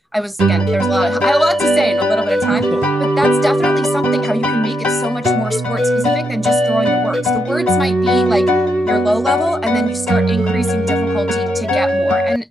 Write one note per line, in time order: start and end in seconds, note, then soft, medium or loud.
0.39 2.78 G2 medium
0.39 0.46 G4 medium
0.39 0.60 G4 medium
0.39 0.61 B4 medium
0.39 0.60 D5 medium
0.39 0.61 G5 medium
0.39 0.59 B5 medium
0.60 0.79 B4 soft
0.60 0.80 D5 soft
0.60 0.80 B5 soft
0.67 0.73 A4 medium
0.80 1.19 B3 soft
0.80 1.00 B4 soft
0.80 0.99 D5 soft
0.80 1.00 G5 soft
0.80 0.99 B5 medium
0.93 1.18 B4 medium
1.00 1.20 B4 soft
1.00 1.20 D5 soft
1.00 1.21 B5 soft
1.20 1.60 D4 soft
1.20 1.41 G4 medium
1.20 1.40 B4 medium
1.20 1.58 D5 medium
1.20 1.40 D5 medium
1.20 1.41 G5 medium
1.20 1.39 B5 medium
1.40 1.59 B4 soft
1.40 1.59 D5 soft
1.40 1.60 B5 soft
1.60 2.00 B3 soft
1.60 1.81 G4 medium
1.60 1.81 B4 medium
1.60 1.80 D5 medium
1.60 2.25 D5 medium
1.60 1.81 G5 medium
1.60 1.79 B5 medium
1.80 2.00 B4 soft
1.80 2.00 D5 soft
1.80 2.01 B5 soft
2.01 2.41 D4 soft
2.01 2.21 G4 medium
2.01 2.22 B4 medium
2.01 2.22 D5 medium
2.01 2.22 G5 medium
2.01 2.20 B5 medium
2.21 2.42 B4 soft
2.21 2.42 D5 soft
2.21 2.42 B5 soft
2.28 2.53 B4 medium
2.42 2.81 B3 soft
2.42 2.63 B4 medium
2.42 2.62 D5 soft
2.42 2.62 G5 soft
2.42 2.61 B5 medium
2.62 4.80 G4 medium
2.62 2.82 B4 soft
2.62 2.82 D5 soft
2.62 2.83 B5 soft
2.82 5.20 D3 medium
2.82 3.03 G4 medium
2.82 3.03 B4 medium
2.82 3.02 D5 medium
2.82 3.03 G5 medium
2.82 3.02 B5 medium
3.03 3.23 B4 soft
3.03 3.23 D5 soft
3.03 3.23 B5 soft
3.22 3.62 B3 soft
3.22 3.44 G4 medium
3.22 3.44 B4 medium
3.22 3.44 D5 medium
3.22 3.44 G5 medium
3.22 3.43 B5 medium
3.44 3.62 B4 soft
3.44 3.63 D5 soft
3.44 3.63 B5 soft
3.63 4.02 D4 soft
3.63 3.83 G4 medium
3.63 3.83 B4 medium
3.63 3.83 D5 medium
3.63 3.84 G5 medium
3.63 3.83 B5 medium
3.84 4.03 B4 soft
3.84 4.04 D5 soft
3.84 4.04 B5 medium
4.03 4.43 B3 soft
4.03 4.24 B4 medium
4.03 4.23 D5 medium
4.03 4.24 G5 medium
4.03 4.22 B5 medium
4.23 4.42 B4 soft
4.23 4.43 D5 soft
4.23 4.43 B5 medium
4.43 4.83 D4 soft
4.43 4.64 G4 medium
4.43 4.63 B4 medium
4.43 4.63 D5 medium
4.43 4.64 G5 medium
4.43 4.62 B5 medium
4.64 4.83 B4 soft
4.64 4.84 D5 soft
4.64 4.84 B5 medium
4.85 5.24 B3 soft
4.85 5.05 G4 medium
4.85 5.03 B4 medium
4.85 5.03 D5 medium
4.85 5.05 G5 medium
4.85 5.02 B5 medium
5.04 5.23 B4 soft
5.04 5.24 D5 soft
5.04 5.24 B5 soft
5.24 7.63 B2 medium
5.24 5.31 F#4 medium
5.24 5.45 B4 medium
5.24 5.45 D5 medium
5.24 5.43 F#5 medium
5.45 5.64 D5 soft
5.45 5.64 F#5 soft
5.50 5.57 A4 medium
5.64 6.04 B3 soft
5.64 5.85 B4 medium
5.64 5.84 D5 medium
5.64 5.82 F#5 medium
5.77 6.03 B4 medium
5.83 6.04 D5 soft
5.83 6.04 F#5 soft
6.04 6.44 D4 soft
6.04 6.25 B4 medium
6.04 6.14 D5 medium
6.04 6.25 D5 medium
6.04 6.23 F#5 medium
6.24 6.44 D5 soft
6.24 6.44 F#5 soft
6.44 6.85 B3 medium
6.44 6.65 B4 medium
6.44 7.08 D5 medium
6.44 6.65 D5 medium
6.44 6.63 F#5 medium
6.64 6.85 D5 soft
6.64 6.85 F#5 soft
6.85 7.26 D4 medium
6.85 7.06 B4 medium
6.85 7.05 D5 medium
6.85 7.04 F#5 medium
7.05 7.24 D5 soft
7.05 7.25 F#5 soft
7.13 7.19 B4 medium
7.25 7.65 B3 soft
7.25 7.46 B4 medium
7.25 7.46 D5 medium
7.25 7.44 F#5 medium
7.45 9.65 F#4 medium
7.45 7.66 D5 soft
7.45 7.66 F#5 soft
7.66 10.06 F#2 medium
7.66 7.87 B4 medium
7.66 7.87 D5 medium
7.66 7.85 F#5 medium
7.87 8.06 D5 soft
7.87 8.06 F#5 soft
8.06 8.47 B3 soft
8.06 8.27 B4 medium
8.06 8.27 D5 medium
8.06 8.25 F#5 medium
8.26 8.46 D5 soft
8.26 8.47 F#5 soft
8.47 8.87 D4 soft
8.47 8.68 B4 medium
8.47 8.67 D5 medium
8.47 8.66 F#5 medium
8.67 8.86 D5 soft
8.67 8.87 F#5 medium
8.87 9.27 B3 soft
8.87 9.08 B4 soft
8.87 9.08 D5 medium
8.87 9.06 F#5 medium
9.07 9.26 D5 soft
9.07 9.26 F#5 soft
9.26 9.68 D4 soft
9.26 9.47 B4 medium
9.26 9.47 D5 medium
9.26 9.45 F#5 medium
9.46 9.65 D5 soft
9.46 9.66 F#5 soft
9.66 10.08 B3 soft
9.66 9.88 B4 medium
9.66 9.87 D5 medium
9.66 9.85 F#5 medium
9.86 10.07 D5 soft
9.86 10.06 F#5 soft
10.07 12.36 F#2 medium
10.07 10.28 A#4 medium
10.07 10.34 A#4 medium
10.07 10.27 C#5 medium
10.07 10.26 F#5 medium
10.27 10.45 C#5 soft
10.27 10.46 F#5 soft
10.36 10.64 A4 medium
10.46 10.88 A#3 soft
10.46 10.68 A#4 medium
10.46 10.68 C#5 medium
10.46 10.66 F#5 medium
10.63 11.62 A#4 medium
10.68 10.87 C#5 soft
10.68 10.88 F#5 soft
10.88 11.28 C#4 soft
10.88 11.09 A#4 medium
10.88 11.08 C#5 medium
10.88 11.06 F#5 medium
11.07 11.28 C#5 soft
11.07 11.28 F#5 soft
11.28 11.69 A#3 soft
11.28 11.49 A#4 medium
11.28 11.48 C#5 medium
11.28 11.47 F#5 medium
11.48 11.67 C#5 soft
11.48 11.68 F#5 soft
11.63 11.72 E5 soft
11.68 12.10 C#4 soft
11.68 11.89 A#4 medium
11.68 11.84 C5 medium
11.68 11.88 C#5 medium
11.68 11.87 F#5 medium
11.84 12.36 C#5 medium
11.88 12.09 C#5 soft
11.88 12.09 F#5 soft
12.09 12.36 A#3 soft
12.09 12.30 A#4 soft
12.09 12.30 C#5 soft
12.09 12.28 F#5 medium
12.30 12.36 C#5 soft
12.30 12.36 F#5 soft